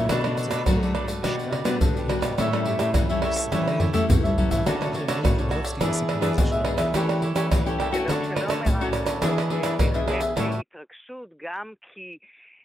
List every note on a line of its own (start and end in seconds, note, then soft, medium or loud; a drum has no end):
0.09 0.47 B2 loud
0.09 0.65 B2 medium
0.09 0.20 A3 medium
0.09 0.36 D4 medium
0.09 0.21 D4 medium
0.09 0.21 F#4 medium
0.09 0.37 A4 medium
0.09 0.38 B4 medium
0.09 0.38 D5 medium
0.09 pandeiro medium
0.09 tamborim medium
0.09 shaker medium
0.09 surdo medium
0.24 0.64 A3 medium
0.24 0.64 D4 medium
0.24 0.64 F#4 medium
0.24 pandeiro soft
0.24 tamborim medium
0.24 shaker soft
0.37 0.50 D4 soft
0.37 0.51 A4 soft
0.37 0.51 B4 medium
0.37 0.51 D5 medium
0.37 pandeiro medium
0.37 shaker medium
0.51 0.65 B2 medium
0.51 0.61 D4 medium
0.51 0.62 A4 medium
0.51 0.62 B4 medium
0.51 0.62 D5 medium
0.51 pandeiro medium
0.51 tamborim medium
0.51 shaker medium
0.66 0.92 F#3 medium
0.66 1.22 F#3 medium
0.66 1.20 A3 medium
0.66 1.20 D4 medium
0.66 1.20 F#4 medium
0.66 pandeiro medium
0.66 tamborim medium
0.66 shaker medium
0.66 surdo loud
0.82 0.94 A4 soft
0.82 0.94 B4 soft
0.82 0.95 D5 soft
0.82 pandeiro soft
0.82 shaker soft
0.94 1.08 D4 medium
0.94 1.09 A4 medium
0.94 1.07 B4 medium
0.94 1.06 D5 medium
0.94 pandeiro medium
0.94 tamborim medium
1.08 1.23 A4 soft
1.08 1.23 B4 soft
1.08 1.22 D5 soft
1.08 pandeiro medium
1.08 shaker medium
1.23 1.78 B2 medium
1.23 1.61 B2 medium
1.23 1.62 G3 medium
1.23 1.63 D4 medium
1.23 1.50 F#4 medium
1.23 1.63 F#4 medium
1.23 1.50 G4 medium
1.23 1.51 B4 medium
1.23 1.52 D5 medium
1.23 pandeiro medium
1.23 tamborim medium
1.23 shaker medium
1.23 surdo medium
1.39 pandeiro soft
1.39 shaker soft
1.51 1.64 F#4 soft
1.51 1.64 G4 medium
1.51 1.64 B4 medium
1.51 1.65 D5 medium
1.51 pandeiro medium
1.51 tamborim medium
1.64 2.04 G3 medium
1.64 1.78 B3 loud
1.64 2.04 D4 medium
1.64 1.75 F#4 medium
1.64 2.05 F#4 medium
1.64 1.75 G4 medium
1.64 1.75 B4 medium
1.64 1.76 D5 medium
1.64 pandeiro medium
1.64 tamborim medium
1.64 shaker medium
1.80 2.35 B2 medium
1.80 2.17 D3 medium
1.80 pandeiro medium
1.80 shaker medium
1.80 surdo loud
1.95 2.24 G4 soft
1.95 2.23 B4 soft
1.95 2.21 D5 soft
1.95 pandeiro soft
1.95 shaker soft
2.08 2.26 G3 medium
2.08 2.26 D4 medium
2.08 2.26 F#4 medium
2.08 pandeiro medium
2.08 tamborim medium
2.22 2.35 B2 medium
2.22 2.37 G4 soft
2.22 2.37 B4 soft
2.22 2.37 D5 soft
2.22 pandeiro medium
2.22 tamborim medium
2.22 shaker medium
2.37 2.92 A2 medium
2.37 2.74 A2 loud
2.37 2.48 G3 medium
2.37 2.48 C#4 medium
2.37 2.48 E4 medium
2.37 2.65 G4 medium
2.37 2.65 A4 medium
2.37 2.66 C#5 medium
2.37 2.66 E5 medium
2.37 pandeiro medium
2.37 tamborim medium
2.37 shaker medium
2.37 surdo medium
2.53 2.91 G3 medium
2.53 2.91 C#4 medium
2.53 2.92 E4 medium
2.53 pandeiro soft
2.53 tamborim medium
2.53 shaker soft
2.65 2.78 G4 medium
2.65 2.79 A4 soft
2.65 2.79 C#5 medium
2.65 2.79 E5 medium
2.65 pandeiro medium
2.79 2.93 A2 medium
2.79 2.89 G4 medium
2.79 2.89 A4 medium
2.79 2.90 C#5 medium
2.79 2.90 E5 medium
2.79 pandeiro medium
2.79 tamborim medium
2.79 shaker medium
2.94 3.49 E3 medium
2.94 3.20 E3 medium
2.94 3.05 G3 medium
2.94 3.05 C#4 medium
2.94 3.05 E4 medium
2.94 pandeiro medium
2.94 tamborim medium
2.94 shaker medium
2.94 surdo loud
3.09 3.48 G3 medium
3.09 3.48 C#4 medium
3.09 3.48 E4 medium
3.09 3.23 A4 soft
3.09 3.23 C#5 soft
3.09 3.23 E5 soft
3.09 pandeiro soft
3.09 shaker soft
3.22 3.37 G4 medium
3.22 3.37 A4 medium
3.22 3.37 C#5 medium
3.22 3.35 E5 medium
3.22 pandeiro medium
3.22 tamborim medium
3.36 3.51 A4 soft
3.36 3.51 C#5 soft
3.36 3.50 E5 soft
3.36 pandeiro medium
3.36 shaker medium
3.52 4.06 A2 medium
3.52 3.89 E3 medium
3.52 3.90 G3 medium
3.52 3.91 C#4 medium
3.52 3.91 E4 medium
3.52 3.79 G4 medium
3.52 3.79 A4 medium
3.52 3.80 C#5 medium
3.52 3.81 E5 medium
3.52 pandeiro medium
3.52 tamborim medium
3.52 shaker medium
3.52 surdo medium
3.68 pandeiro soft
3.68 tamborim medium
3.68 shaker soft
3.80 3.92 G4 medium
3.80 3.92 A4 medium
3.80 3.93 C#5 medium
3.80 3.93 E5 medium
3.80 surdo medium
3.80 pandeiro medium
3.93 4.33 G3 medium
3.93 4.07 A3 loud
3.93 4.33 C#4 medium
3.93 4.33 E4 medium
3.93 4.03 G4 medium
3.93 4.03 A4 medium
3.93 4.03 C#5 medium
3.93 4.04 E5 medium
3.93 surdo medium
3.93 pandeiro medium
3.93 shaker medium
4.09 4.63 E3 medium
4.09 4.23 A3 medium
4.09 surdo loud
4.09 pandeiro medium
4.09 shaker medium
4.09 surdo loud
4.23 4.38 G3 medium
4.23 4.52 A4 soft
4.23 4.51 C#5 soft
4.23 4.49 E5 soft
4.23 pandeiro soft
4.23 shaker soft
4.38 4.51 F#3 medium
4.38 4.62 G3 medium
4.38 4.62 C#4 medium
4.38 4.62 E4 medium
4.38 pandeiro medium
4.38 surdo medium
4.51 4.65 E3 medium
4.51 4.66 A4 soft
4.51 4.65 C#5 soft
4.51 4.65 E5 soft
4.51 pandeiro medium
4.51 shaker medium
4.51 surdo medium
4.66 5.20 D3 medium
4.66 5.04 D3 medium
4.66 4.75 A3 medium
4.66 4.75 C#4 medium
4.66 4.93 F#4 medium
4.66 4.75 F#4 medium
4.66 4.94 A4 medium
4.66 4.94 C#5 medium
4.66 4.95 D5 medium
4.66 pandeiro medium
4.66 tamborim medium
4.66 shaker medium
4.66 surdo medium
4.81 5.19 A3 medium
4.81 5.19 C#4 medium
4.81 5.19 F#4 medium
4.81 pandeiro soft
4.81 tamborim medium
4.81 shaker soft
4.94 5.07 F#4 medium
4.94 5.07 A4 soft
4.94 5.08 C#5 medium
4.94 5.08 D5 medium
4.94 pandeiro medium
5.08 5.21 D3 loud
5.08 5.18 F#4 medium
5.08 5.18 A4 medium
5.08 5.18 C#5 medium
5.08 5.18 D5 medium
5.08 pandeiro medium
5.08 tamborim medium
5.08 shaker medium
5.23 5.77 A2 medium
5.23 5.48 A2 medium
5.23 5.60 A3 medium
5.23 5.60 C#4 medium
5.23 5.60 F#4 medium
5.23 pandeiro medium
5.23 tamborim medium
5.23 shaker medium
5.23 surdo loud
5.38 5.51 A4 soft
5.38 5.51 C#5 soft
5.38 5.51 D5 soft
5.38 pandeiro soft
5.38 shaker soft
5.51 5.64 F#4 medium
5.51 5.65 A4 medium
5.51 5.64 C#5 medium
5.51 5.63 D5 medium
5.51 pandeiro medium
5.51 tamborim medium
5.64 5.79 A4 soft
5.64 5.79 C#5 soft
5.64 5.78 D5 medium
5.64 pandeiro medium
5.64 shaker medium
5.80 6.34 E3 medium
5.80 6.17 E3 medium
5.80 6.18 B3 medium
5.80 6.18 D4 medium
5.80 6.07 D4 medium
5.80 6.19 G#4 medium
5.80 6.08 G#4 medium
5.80 6.08 B4 medium
5.80 6.09 E5 medium
5.80 pandeiro medium
5.80 tamborim medium
5.80 shaker medium
5.80 surdo medium
5.96 pandeiro soft
5.96 shaker soft
6.08 6.20 D4 medium
6.08 6.21 G#4 medium
6.08 6.21 B4 medium
6.08 6.22 E5 medium
6.08 pandeiro medium
6.08 tamborim medium
6.21 6.35 E3 loud
6.21 6.60 B3 medium
6.21 6.60 D4 medium
6.21 6.31 D4 medium
6.21 6.61 G#4 medium
6.21 6.32 G#4 medium
6.21 6.32 B4 medium
6.21 6.32 E5 medium
6.21 pandeiro medium
6.21 tamborim medium
6.21 shaker medium
6.37 6.91 B2 medium
6.37 6.74 B2 medium
6.37 pandeiro medium
6.37 shaker medium
6.37 surdo loud
6.51 6.79 G#4 soft
6.51 6.78 B4 soft
6.51 6.77 E5 medium
6.51 pandeiro soft
6.51 shaker soft
6.65 6.91 B3 medium
6.65 6.91 D4 medium
6.65 6.92 G#4 medium
6.65 pandeiro medium
6.65 tamborim medium
6.78 6.92 E3 medium
6.78 6.93 G#4 soft
6.78 6.93 B4 medium
6.78 6.92 E5 medium
6.78 pandeiro medium
6.78 tamborim medium
6.78 shaker medium
6.94 7.48 E3 medium
6.94 7.31 E3 loud
6.94 7.21 A3 medium
6.94 7.21 C#4 medium
6.94 7.21 G4 medium
6.94 7.22 G4 medium
6.94 7.22 A4 medium
6.94 7.22 C#5 medium
6.94 7.23 G5 medium
6.94 pandeiro medium
6.94 tamborim medium
6.94 shaker medium
6.94 surdo medium
7.09 pandeiro soft
7.09 tamborim medium
7.09 shaker soft
7.22 7.35 G4 medium
7.22 7.35 A4 medium
7.22 7.36 C#5 medium
7.22 7.36 G5 medium
7.22 pandeiro medium
7.35 7.48 E3 medium
7.35 7.60 A3 medium
7.35 7.60 C#4 medium
7.35 7.46 G4 medium
7.35 7.60 G4 medium
7.35 7.46 A4 medium
7.35 7.46 C#5 medium
7.35 7.46 G5 medium
7.35 pandeiro medium
7.35 tamborim medium
7.35 shaker medium
7.51 8.05 E3 medium
7.51 7.76 E3 medium
7.51 pandeiro medium
7.51 tamborim medium
7.51 shaker medium
7.51 surdo loud
7.65 7.89 A3 medium
7.65 7.90 C#4 medium
7.65 7.90 G4 medium
7.65 7.79 A4 soft
7.65 7.79 C#5 soft
7.65 7.79 G5 medium
7.65 pandeiro soft
7.65 shaker soft
7.78 7.92 G4 medium
7.78 7.93 A4 medium
7.78 7.92 C#5 medium
7.78 7.91 G5 medium
7.78 pandeiro medium
7.78 tamborim medium
7.91 8.31 A3 medium
7.91 8.31 C#4 medium
7.91 8.31 F#4 medium
7.91 8.07 A4 soft
7.91 8.07 C#5 soft
7.91 8.06 G5 medium
7.91 pandeiro medium
7.91 shaker medium
8.08 8.44 D3 loud
8.08 8.62 D3 medium
8.08 8.35 F#4 medium
8.08 8.36 A4 medium
8.08 8.36 C#5 medium
8.08 8.37 D5 medium
8.08 pandeiro medium
8.08 tamborim medium
8.08 shaker medium
8.08 surdo medium
8.24 pandeiro soft
8.24 shaker soft
8.35 8.74 A3 medium
8.35 8.74 C#4 medium
8.35 8.48 F#4 soft
8.35 8.75 F#4 medium
8.35 8.48 A4 soft
8.35 8.49 C#5 medium
8.35 8.49 D5 medium
8.35 pandeiro medium
8.35 tamborim medium
8.48 8.62 D3 loud
8.48 8.59 F#4 medium
8.48 8.59 A4 medium
8.48 8.60 C#5 medium
8.48 8.60 D5 medium
8.48 pandeiro medium
8.48 tamborim medium
8.48 shaker medium
8.65 9.19 A2 medium
8.65 9.01 A2 medium
8.65 pandeiro medium
8.65 shaker medium
8.65 surdo loud
8.79 9.18 A3 medium
8.79 9.19 C#4 medium
8.79 9.19 F#4 medium
8.79 9.07 A4 soft
8.79 9.06 C#5 soft
8.79 9.04 D5 medium
8.79 pandeiro soft
8.79 shaker soft
8.93 pandeiro medium
8.93 tamborim medium
8.93 shaker medium
9.06 9.19 D3 medium
9.06 9.21 A4 soft
9.06 9.21 C#5 medium
9.06 9.20 D5 medium
9.06 pandeiro medium
9.06 tamborim medium
9.06 shaker medium
9.21 9.59 E3 loud
9.21 9.77 E3 medium
9.21 9.40 B3 medium
9.21 9.48 D4 medium
9.21 9.40 D4 medium
9.21 9.49 G#4 medium
9.21 9.40 G#4 medium
9.21 9.50 B4 medium
9.21 9.50 E5 medium
9.21 pandeiro medium
9.21 tamborim medium
9.21 shaker medium
9.21 surdo medium
9.38 pandeiro soft
9.38 tamborim medium
9.38 shaker soft
9.49 9.89 B3 medium
9.49 9.62 D4 medium
9.49 9.89 D4 medium
9.49 9.62 G#4 medium
9.49 9.89 G#4 medium
9.49 9.63 B4 soft
9.49 9.63 E5 soft
9.49 pandeiro medium
9.63 9.76 E3 medium
9.63 9.73 D4 medium
9.63 9.73 G#4 medium
9.63 9.73 B4 medium
9.63 9.74 E5 medium
9.63 pandeiro medium
9.63 tamborim medium
9.63 shaker medium
9.79 10.33 B2 medium
9.79 10.04 B2 medium
9.79 pandeiro medium
9.79 tamborim medium
9.79 shaker medium
9.79 surdo loud
9.94 10.32 B3 medium
9.94 10.32 D4 medium
9.94 10.32 G#4 medium
9.94 10.07 G#4 soft
9.94 10.08 B4 soft
9.94 10.07 E5 soft
9.94 pandeiro soft
9.94 shaker soft
10.07 10.21 D4 medium
10.07 10.21 G#4 medium
10.07 10.21 B4 medium
10.07 10.20 E5 medium
10.07 pandeiro medium
10.07 tamborim medium
10.21 10.36 G#4 soft
10.21 10.35 B4 soft
10.21 10.35 E5 medium
10.21 pandeiro medium
10.21 shaker medium
10.35 10.62 A2 medium
10.35 10.53 G3 medium
10.35 10.53 C#4 medium
10.35 10.53 E4 medium
10.35 10.62 G4 medium
10.35 10.62 A4 medium
10.35 10.62 C#5 medium
10.35 10.62 E5 medium
10.35 pandeiro medium
10.35 tamborim medium
10.35 shaker medium
10.35 surdo medium
10.52 pandeiro soft
10.52 shaker soft